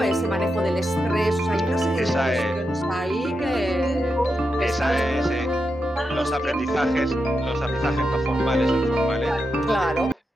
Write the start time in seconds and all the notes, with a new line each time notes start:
Already playing: F2 C4 A4 E5
0.11 E4
0.25 A3 D4 A4 C5
0.40 C4 E5
0.54 A4 C5
0.68 D4
0.82 A4 C5
0.96 D3 E5
1.10 F4 A4 C6
1.15 A4
1.25 A4
1.39 C4 A5
1.46 A4
1.53 F3 F4 D5
1.67 C4 A4 E5
1.75 A4
1.82 E4
1.95 A3 D4 C5
2.05 A4
2.10 C4 E5
2.26 C5
2.35 D4 A4
2.52 A4 C5
2.64 D3 A4
2.69 E5
2.81 F4 A4 C6
2.94 A4
3.10 C4 A5
3.24 F3 F4 D5
3.38 D2 D4 F4 C5 F5
3.53 F4
3.67 C4 D4 F4 C5
3.83 C4 F5
3.98 F4 C5
4.11 D4
4.25 F4 A4 D5
4.39 D3 D4 F5
4.53 A4 D6
4.58 F4
4.67 C5
4.81 C4 C6
4.88 F4
4.96 A3 A4 D5
5.10 D4 C5 F5
5.18 F4
5.24 F4
5.39 C4 D4 C5
5.47 F4
5.53 C4 F5
5.68 C5
5.78 F4
5.82 D4
5.96 A4 D5
6.08 D3 D4 F4 F5
6.25 A4 D6
6.38 F4 C5
6.53 C4 C6
6.68 A3 A4 D5
6.82 C2 C4 A#4 D5
6.97 E4
7.10 A#3 D4 A#4
7.25 C4 D5 E5
7.38 A#4
7.55 D4
7.67 G4 C5
7.72 A#4
7.82 D3 D4 D5
7.97 G4 A#4 C6
8.12 A#4
8.25 C4 G5
8.31 A#4
8.39 G3 G4 C5
8.54 C4 A#4 D5
8.61 A#4
8.69 E4
8.82 A#3 D4 A#4
8.90 A#4
8.96 C4 D5 E5
9.10 A#4
9.21 A#4
9.25 D4
9.39 G4 C5
9.51 D3 D4 A#4 D5
9.68 G4 C6
9.81 A#4
9.96 C4 G5